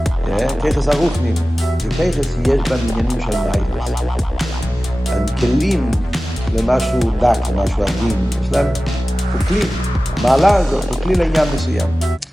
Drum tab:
CC |----------------|----------------|----------------|----------------|
HH |x--xx-x-x-x-x-o-|x--xx-x-x-x-x-o-|x--xx-x-x-x-x-o-|x--xx-x-x-x-x-o-|
CP |--------x-------|--------x-------|--------x-------|--------x-------|
SD |--------o-------|-o------o-------|--------o-------|-o------o-------|
BD |o-----o---------|------o----o----|o-----o---------|------o----o----|

CC |----------------|----------------|x---------------|
HH |x--xx-x-x-x-x-o-|x--xx-o-x-x-x-o-|x--xx-x-x-x-x-o-|
CP |--------x-------|--------x-------|--------x-------|
SD |--------o-------|-o------o----ooo|--------o-------|
BD |o-----o---------|------o----o----|o-----o---------|